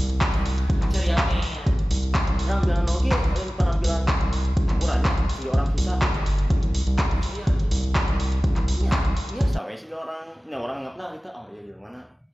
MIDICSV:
0, 0, Header, 1, 3, 480
1, 0, Start_track
1, 0, Tempo, 483871
1, 692, Time_signature, 4, 2, 24, 8
1, 9510, End_track
2, 0, Start_track
2, 0, Title_t, "Analog synth bass"
2, 0, Program_c, 0, 38
2, 0, Note_on_c, 0, 36, 100
2, 290, Note_off_c, 0, 36, 0
2, 334, Note_on_c, 0, 36, 96
2, 650, Note_off_c, 0, 36, 0
2, 692, Note_on_c, 0, 36, 100
2, 1011, Note_off_c, 0, 36, 0
2, 1054, Note_on_c, 0, 36, 88
2, 1240, Note_off_c, 0, 36, 0
2, 1294, Note_on_c, 0, 36, 98
2, 1386, Note_off_c, 0, 36, 0
2, 1651, Note_on_c, 0, 31, 100
2, 1747, Note_off_c, 0, 31, 0
2, 1892, Note_on_c, 0, 36, 95
2, 2211, Note_off_c, 0, 36, 0
2, 2254, Note_on_c, 0, 36, 97
2, 2570, Note_off_c, 0, 36, 0
2, 2612, Note_on_c, 0, 36, 96
2, 2931, Note_off_c, 0, 36, 0
2, 2974, Note_on_c, 0, 36, 88
2, 3160, Note_off_c, 0, 36, 0
2, 3214, Note_on_c, 0, 36, 94
2, 3305, Note_off_c, 0, 36, 0
2, 3572, Note_on_c, 0, 31, 101
2, 3667, Note_off_c, 0, 31, 0
2, 3811, Note_on_c, 0, 36, 99
2, 4130, Note_off_c, 0, 36, 0
2, 4174, Note_on_c, 0, 36, 100
2, 4490, Note_off_c, 0, 36, 0
2, 4532, Note_on_c, 0, 36, 98
2, 4851, Note_off_c, 0, 36, 0
2, 4893, Note_on_c, 0, 36, 86
2, 5079, Note_off_c, 0, 36, 0
2, 5134, Note_on_c, 0, 36, 96
2, 5225, Note_off_c, 0, 36, 0
2, 5492, Note_on_c, 0, 31, 101
2, 5587, Note_off_c, 0, 31, 0
2, 5731, Note_on_c, 0, 36, 98
2, 6050, Note_off_c, 0, 36, 0
2, 6094, Note_on_c, 0, 31, 97
2, 6410, Note_off_c, 0, 31, 0
2, 6451, Note_on_c, 0, 36, 99
2, 6770, Note_off_c, 0, 36, 0
2, 6815, Note_on_c, 0, 36, 88
2, 7000, Note_off_c, 0, 36, 0
2, 7054, Note_on_c, 0, 36, 94
2, 7146, Note_off_c, 0, 36, 0
2, 7412, Note_on_c, 0, 31, 100
2, 7507, Note_off_c, 0, 31, 0
2, 7652, Note_on_c, 0, 36, 98
2, 7971, Note_off_c, 0, 36, 0
2, 8014, Note_on_c, 0, 36, 100
2, 8330, Note_off_c, 0, 36, 0
2, 8372, Note_on_c, 0, 36, 101
2, 8691, Note_off_c, 0, 36, 0
2, 8734, Note_on_c, 0, 36, 85
2, 8920, Note_off_c, 0, 36, 0
2, 8974, Note_on_c, 0, 36, 99
2, 9066, Note_off_c, 0, 36, 0
2, 9332, Note_on_c, 0, 31, 98
2, 9427, Note_off_c, 0, 31, 0
2, 9510, End_track
3, 0, Start_track
3, 0, Title_t, "Drums"
3, 94, Note_on_c, 9, 42, 38
3, 193, Note_off_c, 9, 42, 0
3, 210, Note_on_c, 9, 39, 124
3, 212, Note_on_c, 9, 36, 108
3, 212, Note_on_c, 9, 42, 66
3, 310, Note_off_c, 9, 39, 0
3, 311, Note_off_c, 9, 36, 0
3, 311, Note_off_c, 9, 42, 0
3, 335, Note_on_c, 9, 42, 41
3, 434, Note_off_c, 9, 42, 0
3, 452, Note_on_c, 9, 46, 87
3, 551, Note_off_c, 9, 46, 0
3, 575, Note_on_c, 9, 42, 40
3, 674, Note_off_c, 9, 42, 0
3, 692, Note_on_c, 9, 36, 125
3, 692, Note_on_c, 9, 42, 64
3, 791, Note_off_c, 9, 36, 0
3, 791, Note_off_c, 9, 42, 0
3, 813, Note_on_c, 9, 39, 38
3, 814, Note_on_c, 9, 42, 40
3, 912, Note_off_c, 9, 39, 0
3, 913, Note_off_c, 9, 42, 0
3, 932, Note_on_c, 9, 46, 103
3, 1031, Note_off_c, 9, 46, 0
3, 1054, Note_on_c, 9, 42, 38
3, 1154, Note_off_c, 9, 42, 0
3, 1171, Note_on_c, 9, 39, 122
3, 1172, Note_on_c, 9, 36, 107
3, 1172, Note_on_c, 9, 42, 66
3, 1270, Note_off_c, 9, 39, 0
3, 1271, Note_off_c, 9, 36, 0
3, 1271, Note_off_c, 9, 42, 0
3, 1295, Note_on_c, 9, 42, 38
3, 1394, Note_off_c, 9, 42, 0
3, 1412, Note_on_c, 9, 46, 89
3, 1512, Note_off_c, 9, 46, 0
3, 1535, Note_on_c, 9, 42, 40
3, 1634, Note_off_c, 9, 42, 0
3, 1652, Note_on_c, 9, 36, 117
3, 1652, Note_on_c, 9, 42, 70
3, 1751, Note_off_c, 9, 36, 0
3, 1752, Note_off_c, 9, 42, 0
3, 1774, Note_on_c, 9, 42, 38
3, 1874, Note_off_c, 9, 42, 0
3, 1892, Note_on_c, 9, 46, 107
3, 1991, Note_off_c, 9, 46, 0
3, 2014, Note_on_c, 9, 42, 38
3, 2114, Note_off_c, 9, 42, 0
3, 2131, Note_on_c, 9, 39, 119
3, 2132, Note_on_c, 9, 36, 113
3, 2132, Note_on_c, 9, 42, 64
3, 2230, Note_off_c, 9, 39, 0
3, 2231, Note_off_c, 9, 36, 0
3, 2231, Note_off_c, 9, 42, 0
3, 2255, Note_on_c, 9, 42, 40
3, 2354, Note_off_c, 9, 42, 0
3, 2372, Note_on_c, 9, 46, 96
3, 2471, Note_off_c, 9, 46, 0
3, 2495, Note_on_c, 9, 42, 39
3, 2594, Note_off_c, 9, 42, 0
3, 2612, Note_on_c, 9, 36, 122
3, 2612, Note_on_c, 9, 42, 64
3, 2711, Note_off_c, 9, 36, 0
3, 2711, Note_off_c, 9, 42, 0
3, 2735, Note_on_c, 9, 42, 38
3, 2834, Note_off_c, 9, 42, 0
3, 2852, Note_on_c, 9, 46, 111
3, 2952, Note_off_c, 9, 46, 0
3, 2975, Note_on_c, 9, 42, 37
3, 3074, Note_off_c, 9, 42, 0
3, 3091, Note_on_c, 9, 39, 120
3, 3092, Note_on_c, 9, 36, 105
3, 3092, Note_on_c, 9, 42, 60
3, 3190, Note_off_c, 9, 39, 0
3, 3191, Note_off_c, 9, 36, 0
3, 3191, Note_off_c, 9, 42, 0
3, 3214, Note_on_c, 9, 42, 37
3, 3314, Note_off_c, 9, 42, 0
3, 3332, Note_on_c, 9, 46, 94
3, 3431, Note_off_c, 9, 46, 0
3, 3454, Note_on_c, 9, 42, 39
3, 3554, Note_off_c, 9, 42, 0
3, 3572, Note_on_c, 9, 36, 123
3, 3572, Note_on_c, 9, 42, 65
3, 3671, Note_off_c, 9, 36, 0
3, 3671, Note_off_c, 9, 42, 0
3, 3694, Note_on_c, 9, 42, 37
3, 3794, Note_off_c, 9, 42, 0
3, 3812, Note_on_c, 9, 46, 115
3, 3911, Note_off_c, 9, 46, 0
3, 3934, Note_on_c, 9, 42, 37
3, 4033, Note_off_c, 9, 42, 0
3, 4050, Note_on_c, 9, 39, 122
3, 4052, Note_on_c, 9, 36, 112
3, 4052, Note_on_c, 9, 42, 64
3, 4150, Note_off_c, 9, 39, 0
3, 4151, Note_off_c, 9, 36, 0
3, 4151, Note_off_c, 9, 42, 0
3, 4174, Note_on_c, 9, 42, 38
3, 4273, Note_off_c, 9, 42, 0
3, 4292, Note_on_c, 9, 46, 93
3, 4391, Note_off_c, 9, 46, 0
3, 4414, Note_on_c, 9, 42, 39
3, 4513, Note_off_c, 9, 42, 0
3, 4532, Note_on_c, 9, 36, 121
3, 4532, Note_on_c, 9, 42, 62
3, 4631, Note_off_c, 9, 36, 0
3, 4631, Note_off_c, 9, 42, 0
3, 4653, Note_on_c, 9, 39, 36
3, 4654, Note_on_c, 9, 42, 38
3, 4752, Note_off_c, 9, 39, 0
3, 4753, Note_off_c, 9, 42, 0
3, 4772, Note_on_c, 9, 46, 103
3, 4871, Note_off_c, 9, 46, 0
3, 4894, Note_on_c, 9, 42, 38
3, 4993, Note_off_c, 9, 42, 0
3, 5010, Note_on_c, 9, 39, 112
3, 5012, Note_on_c, 9, 36, 110
3, 5012, Note_on_c, 9, 42, 65
3, 5110, Note_off_c, 9, 39, 0
3, 5111, Note_off_c, 9, 36, 0
3, 5111, Note_off_c, 9, 42, 0
3, 5134, Note_on_c, 9, 42, 36
3, 5233, Note_off_c, 9, 42, 0
3, 5252, Note_on_c, 9, 46, 92
3, 5351, Note_off_c, 9, 46, 0
3, 5374, Note_on_c, 9, 42, 38
3, 5474, Note_off_c, 9, 42, 0
3, 5492, Note_on_c, 9, 36, 118
3, 5492, Note_on_c, 9, 42, 66
3, 5591, Note_off_c, 9, 36, 0
3, 5591, Note_off_c, 9, 42, 0
3, 5614, Note_on_c, 9, 42, 37
3, 5713, Note_off_c, 9, 42, 0
3, 5731, Note_on_c, 9, 46, 107
3, 5831, Note_off_c, 9, 46, 0
3, 5854, Note_on_c, 9, 42, 37
3, 5953, Note_off_c, 9, 42, 0
3, 5970, Note_on_c, 9, 39, 119
3, 5972, Note_on_c, 9, 36, 107
3, 5972, Note_on_c, 9, 42, 63
3, 6069, Note_off_c, 9, 39, 0
3, 6071, Note_off_c, 9, 36, 0
3, 6071, Note_off_c, 9, 42, 0
3, 6094, Note_on_c, 9, 42, 38
3, 6193, Note_off_c, 9, 42, 0
3, 6212, Note_on_c, 9, 46, 90
3, 6311, Note_off_c, 9, 46, 0
3, 6334, Note_on_c, 9, 42, 36
3, 6433, Note_off_c, 9, 42, 0
3, 6451, Note_on_c, 9, 42, 62
3, 6452, Note_on_c, 9, 36, 120
3, 6551, Note_off_c, 9, 36, 0
3, 6551, Note_off_c, 9, 42, 0
3, 6574, Note_on_c, 9, 42, 38
3, 6673, Note_off_c, 9, 42, 0
3, 6691, Note_on_c, 9, 46, 104
3, 6791, Note_off_c, 9, 46, 0
3, 6814, Note_on_c, 9, 42, 37
3, 6913, Note_off_c, 9, 42, 0
3, 6930, Note_on_c, 9, 39, 110
3, 6931, Note_on_c, 9, 42, 61
3, 6932, Note_on_c, 9, 36, 100
3, 7029, Note_off_c, 9, 39, 0
3, 7031, Note_off_c, 9, 36, 0
3, 7031, Note_off_c, 9, 42, 0
3, 7054, Note_on_c, 9, 42, 34
3, 7153, Note_off_c, 9, 42, 0
3, 7171, Note_on_c, 9, 46, 89
3, 7270, Note_off_c, 9, 46, 0
3, 7294, Note_on_c, 9, 42, 38
3, 7393, Note_off_c, 9, 42, 0
3, 7412, Note_on_c, 9, 36, 118
3, 7412, Note_on_c, 9, 42, 65
3, 7511, Note_off_c, 9, 36, 0
3, 7511, Note_off_c, 9, 42, 0
3, 7534, Note_on_c, 9, 42, 37
3, 7633, Note_off_c, 9, 42, 0
3, 7652, Note_on_c, 9, 46, 104
3, 7751, Note_off_c, 9, 46, 0
3, 7774, Note_on_c, 9, 42, 38
3, 7873, Note_off_c, 9, 42, 0
3, 7890, Note_on_c, 9, 39, 114
3, 7892, Note_on_c, 9, 36, 104
3, 7892, Note_on_c, 9, 42, 62
3, 7990, Note_off_c, 9, 39, 0
3, 7991, Note_off_c, 9, 36, 0
3, 7991, Note_off_c, 9, 42, 0
3, 8014, Note_on_c, 9, 42, 38
3, 8113, Note_off_c, 9, 42, 0
3, 8132, Note_on_c, 9, 46, 92
3, 8231, Note_off_c, 9, 46, 0
3, 8254, Note_on_c, 9, 42, 36
3, 8353, Note_off_c, 9, 42, 0
3, 8372, Note_on_c, 9, 36, 114
3, 8372, Note_on_c, 9, 42, 62
3, 8471, Note_off_c, 9, 36, 0
3, 8471, Note_off_c, 9, 42, 0
3, 8493, Note_on_c, 9, 39, 36
3, 8495, Note_on_c, 9, 42, 40
3, 8592, Note_off_c, 9, 39, 0
3, 8594, Note_off_c, 9, 42, 0
3, 8612, Note_on_c, 9, 46, 97
3, 8711, Note_off_c, 9, 46, 0
3, 8734, Note_on_c, 9, 42, 39
3, 8834, Note_off_c, 9, 42, 0
3, 8850, Note_on_c, 9, 39, 111
3, 8852, Note_on_c, 9, 36, 103
3, 8852, Note_on_c, 9, 42, 65
3, 8949, Note_off_c, 9, 39, 0
3, 8951, Note_off_c, 9, 36, 0
3, 8951, Note_off_c, 9, 42, 0
3, 8975, Note_on_c, 9, 42, 37
3, 9074, Note_off_c, 9, 42, 0
3, 9092, Note_on_c, 9, 46, 85
3, 9191, Note_off_c, 9, 46, 0
3, 9214, Note_on_c, 9, 42, 40
3, 9313, Note_off_c, 9, 42, 0
3, 9332, Note_on_c, 9, 36, 114
3, 9332, Note_on_c, 9, 42, 70
3, 9431, Note_off_c, 9, 36, 0
3, 9431, Note_off_c, 9, 42, 0
3, 9455, Note_on_c, 9, 42, 39
3, 9510, Note_off_c, 9, 42, 0
3, 9510, End_track
0, 0, End_of_file